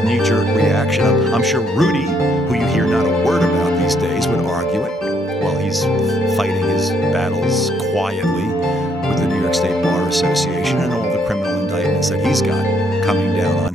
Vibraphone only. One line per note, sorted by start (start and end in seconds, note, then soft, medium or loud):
0.06 0.23 A#4 medium
0.19 0.37 D5 medium
0.46 0.63 C5 medium
0.59 0.77 D5 medium
0.86 1.03 C5 medium
0.99 1.17 A#4 medium
1.26 1.43 G5 medium
1.39 1.57 A4 medium
1.66 1.84 A#4 medium
1.80 1.97 A5 medium
2.07 2.24 F5 medium
2.20 2.37 A5 medium
2.47 2.64 F5 medium
2.60 2.77 D5 medium
2.87 3.04 C6 medium
3.00 3.18 C5 medium
3.27 3.44 D5 medium
3.40 3.58 A5 medium
3.67 3.85 F5 medium
3.81 3.98 A5 medium
4.08 4.25 F5 medium
4.21 4.38 D5 medium
4.48 4.65 C6 medium
4.61 4.78 C5 medium
4.88 5.00 D5 medium
5.01 5.19 D5 medium
5.28 5.45 C5 medium
5.41 5.59 D5 medium
5.68 5.86 C5 medium
5.81 5.99 A#4 medium
6.08 6.26 G5 medium
6.22 6.39 A4 medium
6.49 6.66 A#4 medium
6.62 6.79 D5 medium
6.89 7.06 C5 medium
7.03 7.20 D5 medium
7.30 7.47 C5 medium
7.43 7.60 A#4 medium
7.70 7.87 G5 medium
7.83 8.00 A4 medium
8.10 8.27 A#4 medium
8.23 8.40 A5 medium
8.50 8.67 F5 medium
8.63 8.80 A5 medium
8.90 9.07 F5 medium
9.04 9.21 D5 medium
9.30 9.47 C6 medium
9.43 9.61 C5 medium
9.71 9.88 D5 medium
9.84 10.01 A5 medium
10.11 10.28 F5 medium
10.24 10.41 A5 medium
10.50 10.68 F5 medium
10.64 10.81 D5 medium
10.90 11.08 C6 medium
11.04 11.21 C5 medium
11.31 11.43 D5 medium
11.44 11.61 D5 medium
11.71 11.88 C5 medium
11.84 12.01 D5 medium
12.11 12.28 C5 medium
12.51 12.69 G5 medium
12.65 12.82 A4 medium
12.92 13.09 A#4 medium
13.05 13.22 D5 medium
13.32 13.49 C5 medium
13.45 13.62 D5 medium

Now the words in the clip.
knee jerk reaction. I'm, I'm sure Rudy, who you hear not a word about these days, would argue it while he's fighting his battles quietly with the New York State Bar Association and all the criminal indictments that he's got coming down on